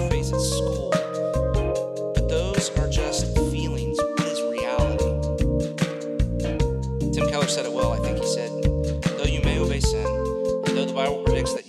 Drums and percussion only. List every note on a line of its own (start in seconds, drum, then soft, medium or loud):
0.11 kick loud
0.11 closed hi-hat medium
0.11 maracas soft
0.34 maracas soft
0.52 closed hi-hat medium
0.72 closed hi-hat medium
0.72 maracas soft
0.92 finger snap medium
0.92 snare loud
0.92 clap medium
0.92 closed hi-hat medium
0.92 maracas medium
1.14 closed hi-hat soft
1.14 maracas soft
1.34 closed hi-hat medium
1.54 kick medium
1.54 closed hi-hat medium
1.54 maracas soft
1.75 closed hi-hat medium
1.75 maracas medium
1.96 closed hi-hat soft
1.96 maracas soft
2.15 kick loud
2.15 closed hi-hat medium
2.36 closed hi-hat soft
2.36 maracas soft
2.54 finger snap medium
2.54 snare loud
2.54 clap medium
2.54 closed hi-hat medium
2.54 maracas medium
2.76 kick medium
2.76 maracas soft
2.96 kick medium
2.96 closed hi-hat medium
3.16 closed hi-hat medium
3.16 maracas soft
3.20 snare soft
3.36 kick loud
3.36 closed hi-hat medium
3.36 maracas medium
3.59 maracas soft
3.78 closed hi-hat medium
3.97 closed hi-hat soft
3.97 maracas soft
4.17 finger snap medium
4.17 snare loud
4.17 clap medium
4.17 closed hi-hat medium
4.17 maracas medium
4.39 closed hi-hat soft
4.39 maracas soft
4.58 closed hi-hat medium
4.79 kick medium
4.79 closed hi-hat medium
4.79 maracas soft
4.99 closed hi-hat medium
4.99 maracas medium
5.23 maracas soft
5.38 kick medium
5.38 closed hi-hat medium
5.60 snare soft
5.60 closed hi-hat soft
5.60 maracas soft
5.78 finger snap soft
5.78 snare loud
5.78 clap medium
5.78 closed hi-hat medium
5.78 maracas medium
6.01 maracas soft
6.19 kick medium
6.19 closed hi-hat medium
6.40 closed hi-hat medium
6.40 maracas soft
6.44 snare soft
6.60 kick loud
6.60 closed hi-hat medium
6.60 maracas medium
6.83 maracas soft
7.00 closed hi-hat medium
7.20 closed hi-hat medium
7.24 maracas soft
7.41 finger snap medium
7.41 snare loud
7.41 clap medium
7.41 closed hi-hat medium
7.41 maracas medium
7.62 closed hi-hat soft
7.62 maracas soft
7.81 closed hi-hat medium
8.03 closed hi-hat soft
8.03 maracas soft
8.23 closed hi-hat medium
8.23 maracas medium
8.46 maracas soft
8.63 kick loud
8.63 closed hi-hat medium
8.84 snare soft
8.84 closed hi-hat medium
8.84 maracas soft
9.02 finger snap soft
9.02 snare loud
9.02 clap medium
9.02 closed hi-hat medium
9.02 maracas medium
9.24 kick medium
9.24 maracas soft
9.43 kick medium
9.43 closed hi-hat medium
9.63 closed hi-hat medium
9.63 maracas soft
9.68 snare soft
9.84 kick loud
9.84 closed hi-hat medium
9.84 maracas medium
10.06 maracas soft
10.25 closed hi-hat medium
10.45 closed hi-hat medium
10.45 maracas soft
10.66 finger snap medium
10.66 snare loud
10.66 clap medium
10.66 closed hi-hat medium
10.66 maracas medium
10.88 maracas soft
11.06 closed hi-hat medium
11.27 kick medium
11.27 closed hi-hat soft
11.27 maracas soft
11.47 closed hi-hat medium
11.47 maracas medium